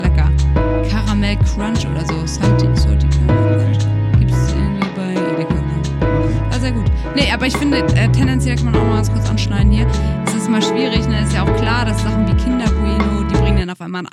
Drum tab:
SH |-x-x-x-x|-x-x-x-x|-x-x-x-x|-x-x-x-x|
SD |------r-|------r-|------r-|------r-|
BD |----o---|----o---|----o---|----o---|

SH |-x-x-x-x|
SD |------r-|
BD |----o---|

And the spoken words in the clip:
lecker. Caramel Crunch oder so. Salty, Salty Caramel Crunch. Okay. Gibt's irgendwie bei Edeka, glaube ich. Okay. War sehr gut. Nee, aber ich finde, äh, tendenziell kann man auch noch ganz kurz anschneiden hier. Es ist immer schwierig, ne? Ist ja auch klar, dass Sachen wie Kinder Bueno, die bringen dann auf einmal ein